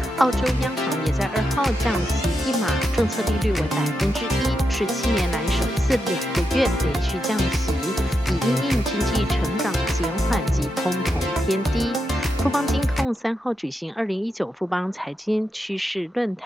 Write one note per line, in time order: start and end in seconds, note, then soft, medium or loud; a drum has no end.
0.00 2.20 C3 medium
0.00 2.20 F3 medium
0.00 2.20 A3 medium
0.00 0.63 C4 medium
0.00 0.63 E4 medium
0.00 0.63 F4 medium
0.00 0.63 A4 medium
0.00 2.20 A4 medium
0.00 2.20 E5 medium
0.00 muted clean electric guitar stroke soft
0.00 closed hi-hat soft
0.00 riser medium
0.00 shaker soft
0.18 0.30 E4 medium
0.18 shaker medium
0.33 0.42 C2 loud
0.33 closed hi-hat medium
0.33 shaker medium
0.47 0.66 C2 loud
0.47 kick loud
0.47 snare medium
0.47 clap loud
0.47 shaker medium
0.62 0.74 C4 medium
0.62 closed hi-hat medium
0.62 shaker medium
0.77 1.26 C4 medium
0.77 1.26 E4 medium
0.77 1.27 F4 medium
0.77 1.27 G4 medium
0.77 muted clean electric guitar stroke soft
0.77 shaker medium
0.92 1.03 D4 medium
0.92 closed hi-hat medium
0.92 shaker medium
1.06 1.25 C3 loud
1.06 kick loud
1.06 shaker medium
1.21 closed hi-hat medium
1.21 shaker medium
1.36 1.55 C2 medium
1.36 1.73 C4 medium
1.36 1.73 E4 medium
1.36 1.47 E4 medium
1.36 1.73 F4 medium
1.36 1.73 G4 medium
1.36 shaker medium
1.51 closed hi-hat medium
1.51 shaker medium
1.65 kick loud
1.65 snare loud
1.65 clap loud
1.65 shaker medium
1.80 1.89 C2 medium
1.80 2.17 C4 medium
1.80 2.17 E4 medium
1.80 2.17 F4 medium
1.80 2.17 A4 medium
1.80 closed hi-hat medium
1.80 shaker medium
1.95 2.04 C2 medium
1.95 2.06 F4 medium
1.95 shaker medium
2.09 2.19 C#2 medium
2.09 closed hi-hat medium
2.09 shaker medium
2.24 2.43 D2 loud
2.24 13.05 C3 medium
2.24 4.28 F3 medium
2.24 4.28 A3 medium
2.24 2.61 C4 medium
2.24 2.61 D4 medium
2.24 2.36 D4 medium
2.24 4.28 D4 medium
2.24 2.61 F4 medium
2.24 4.28 F4 medium
2.24 2.61 A4 medium
2.24 2.61 C5 medium
2.24 kick loud
2.24 crash loud
2.24 shaker medium
2.39 muted clean electric guitar stroke soft
2.39 closed hi-hat soft
2.39 shaker soft
2.53 2.65 C4 medium
2.53 open hi-hat medium
2.53 shaker medium
2.68 2.78 D2 loud
2.68 3.55 C4 medium
2.68 3.55 D4 medium
2.68 3.55 F4 medium
2.68 3.55 A4 medium
2.68 3.55 C5 loud
2.68 closed hi-hat medium
2.68 shaker medium
2.83 kick loud
2.83 snare medium
2.83 clap loud
2.83 tambourine medium
2.83 shaker medium
2.98 3.07 F2 medium
2.98 3.09 A3 medium
2.98 closed hi-hat medium
2.98 shaker medium
3.12 muted clean electric guitar stroke soft
3.12 open hi-hat medium
3.12 shaker medium
3.27 3.37 D2 loud
3.27 3.39 A3 medium
3.27 closed hi-hat medium
3.27 shaker medium
3.42 kick loud
3.42 shaker medium
3.56 3.66 D2 loud
3.56 clap medium
3.56 closed hi-hat medium
3.56 shaker medium
3.71 3.90 D3 loud
3.71 4.08 C4 medium
3.71 3.83 C4 medium
3.71 4.08 D4 medium
3.71 4.08 F4 medium
3.71 4.08 A4 medium
3.71 4.08 C5 loud
3.71 open hi-hat medium
3.71 shaker medium
3.86 closed hi-hat medium
3.86 shaker medium
4.01 4.10 D3 loud
4.01 kick loud
4.01 snare loud
4.01 clap loud
4.01 tambourine medium
4.01 shaker medium
4.15 4.29 C4 medium
4.15 4.30 D4 medium
4.15 4.27 D4 medium
4.15 4.30 F4 medium
4.15 4.30 A4 medium
4.15 4.30 D5 medium
4.15 closed hi-hat medium
4.15 shaker medium
4.30 4.39 C2 loud
4.30 6.92 G3 medium
4.30 6.92 A#3 medium
4.30 4.92 C4 medium
4.30 4.92 E4 medium
4.30 6.92 E4 medium
4.30 4.92 G4 medium
4.30 6.92 G4 medium
4.30 4.92 A#4 medium
4.30 4.92 C5 medium
4.30 muted clean electric guitar stroke soft
4.30 open hi-hat medium
4.30 shaker medium
4.45 4.54 B1 medium
4.45 4.56 C4 medium
4.45 closed hi-hat medium
4.45 shaker medium
4.59 4.78 C2 loud
4.59 4.71 C4 medium
4.59 kick loud
4.59 shaker medium
4.74 muted clean electric guitar stroke soft
4.74 closed hi-hat soft
4.74 shaker soft
4.89 5.00 A#3 medium
4.89 open hi-hat medium
4.89 shaker medium
5.03 5.13 C2 loud
5.03 5.90 C4 medium
5.03 5.90 E4 medium
5.03 5.90 G4 medium
5.03 5.90 A#4 medium
5.03 5.90 C5 loud
5.03 closed hi-hat medium
5.03 shaker medium
5.18 kick loud
5.18 snare medium
5.18 clap loud
5.18 tambourine medium
5.18 shaker medium
5.33 5.44 A3 medium
5.33 closed hi-hat medium
5.33 shaker medium
5.48 5.66 A#1 loud
5.48 muted clean electric guitar stroke soft
5.48 open hi-hat medium
5.48 shaker medium
5.62 5.74 A3 medium
5.62 closed hi-hat medium
5.62 shaker medium
5.77 5.96 C2 medium
5.77 kick loud
5.77 shaker medium
5.92 clap medium
5.92 closed hi-hat medium
5.92 shaker medium
6.06 6.18 A#3 medium
6.06 6.44 C4 medium
6.06 6.44 E4 medium
6.06 6.44 G4 medium
6.06 6.44 A#4 medium
6.06 6.44 C5 loud
6.06 open hi-hat medium
6.06 shaker medium
6.22 closed hi-hat medium
6.22 shaker medium
6.36 kick loud
6.36 snare loud
6.36 clap loud
6.36 tambourine medium
6.36 shaker medium
6.50 6.60 E2 medium
6.50 6.88 C4 medium
6.50 6.88 E4 medium
6.50 6.88 G4 medium
6.50 6.88 A#4 medium
6.50 6.88 C5 loud
6.50 closed hi-hat medium
6.50 shaker medium
6.65 6.75 A#1 medium
6.65 6.77 C4 medium
6.65 open hi-hat medium
6.65 shaker medium
6.80 6.89 B1 medium
6.80 closed hi-hat medium
6.80 shaker medium
6.94 7.13 C2 loud
6.94 13.05 F3 medium
6.94 13.05 A3 medium
6.94 7.32 C4 medium
6.94 7.32 E4 medium
6.94 7.32 F4 medium
6.94 7.06 F4 medium
6.94 7.32 A4 medium
6.94 13.05 A4 medium
6.94 7.32 C5 loud
6.94 11.61 E5 medium
6.94 kick loud
6.94 shaker medium
7.09 muted clean electric guitar stroke soft
7.09 closed hi-hat medium
7.09 shaker soft
7.24 7.36 C4 medium
7.24 open hi-hat medium
7.24 shaker medium
7.38 7.48 C2 loud
7.38 8.25 C4 medium
7.38 8.25 E4 medium
7.38 8.25 F4 medium
7.38 8.25 A4 medium
7.38 8.25 C5 loud
7.38 closed hi-hat medium
7.38 shaker medium
7.53 kick loud
7.53 snare medium
7.53 clap loud
7.53 tambourine medium
7.53 shaker medium
7.68 7.78 D2 medium
7.68 7.80 A3 medium
7.68 closed hi-hat medium
7.68 shaker soft
7.83 muted clean electric guitar stroke soft
7.83 open hi-hat medium
7.83 shaker medium
7.97 8.07 C2 medium
7.97 8.09 A3 medium
7.97 closed hi-hat medium
7.97 shaker medium
8.12 kick loud
8.12 shaker medium
8.27 8.36 C2 loud
8.27 clap medium
8.27 closed hi-hat medium
8.27 shaker medium
8.41 8.60 C3 loud
8.41 8.79 C4 medium
8.41 8.53 C4 medium
8.41 8.79 E4 medium
8.41 8.79 F4 medium
8.41 8.79 A4 medium
8.41 8.79 C5 medium
8.41 open hi-hat medium
8.41 shaker medium
8.57 closed hi-hat medium
8.57 shaker medium
8.71 8.81 C3 loud
8.71 kick loud
8.71 snare medium
8.71 clap loud
8.71 tambourine medium
8.71 shaker medium
8.85 9.23 C4 medium
8.85 8.97 D4 medium
8.85 9.23 E4 medium
8.85 9.23 F4 medium
8.85 9.23 A4 medium
8.85 9.23 C5 medium
8.85 closed hi-hat medium
8.85 shaker medium
9.01 9.10 C2 medium
9.01 muted clean electric guitar stroke soft
9.01 open hi-hat medium
9.01 shaker medium
9.15 9.25 B1 medium
9.15 9.27 C4 medium
9.15 closed hi-hat medium
9.15 shaker medium
9.30 9.49 C2 loud
9.30 9.67 C4 medium
9.30 9.67 E4 medium
9.30 9.67 F4 medium
9.30 9.42 F4 medium
9.30 9.67 A4 medium
9.30 9.67 C5 medium
9.30 kick loud
9.30 shaker medium
9.45 muted clean electric guitar stroke soft
9.45 closed hi-hat medium
9.45 shaker medium
9.59 9.71 D4 medium
9.59 open hi-hat medium
9.59 shaker medium
9.74 9.83 C2 loud
9.74 10.61 C4 medium
9.74 10.61 E4 medium
9.74 10.61 F4 medium
9.74 10.61 A4 medium
9.74 10.61 C5 loud
9.74 closed hi-hat medium
9.74 shaker medium
9.89 kick loud
9.89 snare medium
9.89 clap loud
9.89 tambourine medium
9.89 shaker medium
10.04 10.15 E4 medium
10.04 closed hi-hat medium
10.04 shaker medium
10.18 10.37 A1 medium
10.18 muted clean electric guitar stroke soft
10.18 open hi-hat medium
10.18 shaker soft
10.33 10.44 C4 medium
10.33 closed hi-hat medium
10.33 shaker medium
10.47 10.66 C2 loud
10.47 kick loud
10.47 shaker medium
10.62 closed hi-hat medium
10.62 shaker medium
10.77 11.14 C4 medium
10.77 10.89 C4 medium
10.77 11.14 E4 medium
10.77 11.14 F4 medium
10.77 11.14 A4 medium
10.77 11.14 C5 medium
10.77 open hi-hat medium
10.77 shaker medium
10.92 closed hi-hat medium
10.92 shaker medium
11.06 11.25 E2 loud
11.06 kick loud
11.06 snare medium
11.06 clap loud
11.06 tambourine medium
11.06 shaker medium
11.21 11.58 C4 medium
11.21 11.58 E4 medium
11.21 11.58 F4 medium
11.21 11.58 A4 medium
11.21 11.58 C5 medium
11.21 closed hi-hat medium
11.21 shaker medium
11.36 11.45 C#2 medium
11.36 11.47 E4 medium
11.36 open hi-hat medium
11.36 shaker medium
11.51 closed hi-hat medium
11.51 shaker medium
11.65 11.84 D2 loud
11.65 12.02 C4 medium
11.65 12.02 D4 medium
11.65 13.05 D4 medium
11.65 11.77 D4 medium
11.65 12.02 F4 medium
11.65 12.03 A4 medium
11.65 12.03 C5 medium
11.65 kick loud
11.65 shaker medium
11.80 muted clean electric guitar stroke soft
11.80 closed hi-hat medium
11.80 shaker medium
11.95 12.06 C4 medium
11.95 open hi-hat medium
11.95 shaker medium
12.09 12.19 D2 loud
12.09 12.96 C4 medium
12.09 12.96 D4 medium
12.09 12.96 F4 medium
12.09 12.96 A4 medium
12.09 12.96 C5 loud
12.09 closed hi-hat medium
12.09 shaker medium
12.24 kick loud
12.24 snare medium
12.24 clap loud
12.24 tambourine medium
12.24 shaker medium
12.39 12.48 F2 loud
12.39 12.50 A3 medium
12.39 closed hi-hat medium
12.39 shaker medium
12.54 muted clean electric guitar stroke soft
12.54 open hi-hat medium
12.54 shaker medium
12.68 12.78 D2 loud
12.68 12.80 A3 medium
12.68 closed hi-hat medium
12.68 shaker medium
12.83 kick loud
12.83 shaker medium
12.98 13.05 D2 loud
12.98 clap medium
12.98 closed hi-hat medium
12.98 shaker medium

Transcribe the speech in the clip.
澳洲央行也在二号降息一码，政策利率为百分之一，是七年来首次两个月连续降息，以因应经济成长减缓及通膨偏低。富邦金控三号举行二零一九富邦财经趋势论坛。